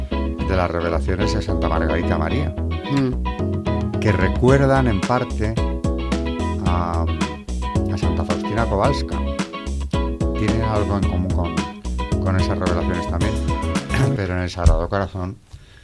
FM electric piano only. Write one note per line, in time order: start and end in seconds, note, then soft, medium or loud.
0.11 0.93 B3 medium
0.11 0.93 E4 medium
0.11 0.93 G#4 medium
0.11 0.93 C#5 medium
1.20 1.41 B3 medium
1.20 1.41 E4 medium
1.20 1.41 G#4 medium
1.20 1.42 B4 loud
1.48 1.69 B3 medium
1.48 1.69 E4 medium
1.48 1.69 G#4 medium
1.48 1.69 C#5 loud
1.75 2.02 B3 loud
1.75 2.01 E4 medium
1.75 2.03 G#4 medium
1.75 2.03 C#5 loud
2.02 2.90 G#3 medium
2.02 2.90 E4 medium
2.02 2.90 F#4 medium
2.02 2.90 D#5 medium
3.39 3.60 G#3 medium
3.39 3.60 E4 medium
3.39 3.60 F#4 medium
3.39 3.60 D#5 loud
3.66 3.87 G#3 loud
3.66 3.87 E4 medium
3.66 3.87 F#4 medium
3.66 3.87 D#5 loud
3.66 3.92 G#5 medium
3.93 4.35 G#3 medium
3.93 4.35 E4 medium
3.93 4.35 F#4 medium
3.93 4.35 D#5 loud
3.93 4.19 F#5 medium
4.21 4.46 E5 medium
4.48 5.29 B3 medium
4.48 5.29 E4 medium
4.48 5.29 G#4 medium
4.48 5.29 C#5 medium
5.57 5.78 B3 medium
5.57 5.78 E4 medium
5.57 5.78 G#4 medium
5.57 5.78 C#5 loud
5.84 6.05 B3 loud
5.84 6.05 E4 medium
5.84 6.05 G#4 medium
5.84 6.05 C#5 loud
6.11 6.39 B3 loud
6.11 6.38 E4 medium
6.11 6.39 G#4 medium
6.11 6.39 E5 loud
6.39 7.26 G#3 medium
6.39 7.27 E4 medium
6.39 7.27 F#4 medium
6.39 7.27 D#5 medium
7.75 7.96 G#3 medium
7.75 7.96 E4 medium
7.75 7.96 F#4 medium
7.75 7.96 C#5 loud
8.02 8.23 G#3 loud
8.02 8.23 E4 medium
8.02 8.23 F#4 medium
8.02 8.23 D#5 loud
8.02 8.16 G#5 medium
8.17 8.29 F#5 medium
8.29 8.71 G#3 medium
8.29 8.71 E4 medium
8.29 8.71 F#4 medium
8.29 8.71 E5 loud
8.29 8.55 F#5 medium
8.57 8.82 C#5 medium
8.84 9.65 B3 medium
8.84 9.66 E4 medium
8.84 9.66 G#4 medium
8.84 9.66 C#5 medium
9.93 10.14 B3 medium
9.93 10.14 E4 medium
9.93 10.14 G#4 medium
9.93 10.15 C#5 loud
10.20 10.41 B3 medium
10.20 10.42 E4 medium
10.20 10.42 G#4 medium
10.20 10.42 C#5 loud
10.48 10.75 B3 loud
10.48 10.74 E4 medium
10.48 10.75 G#4 medium
10.48 10.76 C#5 loud
10.75 11.63 G#3 medium
10.75 11.63 E4 medium
10.75 11.63 F#4 medium
10.75 11.63 D#5 medium
12.11 12.32 G#3 medium
12.11 12.32 E4 medium
12.11 12.32 F#4 medium
12.11 12.33 D#5 loud
12.39 12.60 G#3 loud
12.39 12.60 E4 medium
12.39 12.60 F#4 medium
12.39 12.60 D#5 loud
12.66 13.08 G#3 medium
12.66 13.08 E4 medium
12.66 13.08 F#4 medium
12.66 13.08 D#5 loud
13.21 13.82 B3 medium
13.21 13.82 E4 medium
13.21 13.82 G#4 medium
13.21 13.82 C#5 medium
14.02 14.16 B3 medium
14.02 14.16 E4 medium
14.02 14.16 G#4 medium
14.02 14.16 C#5 medium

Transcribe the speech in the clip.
de las revelaciones de Santa Margarita María, Mm. que recuerdan en parte a, a Santa Faustina Kowalska. Tienen algo en común con, con esas revelaciones también, pero en el Sagrado Corazón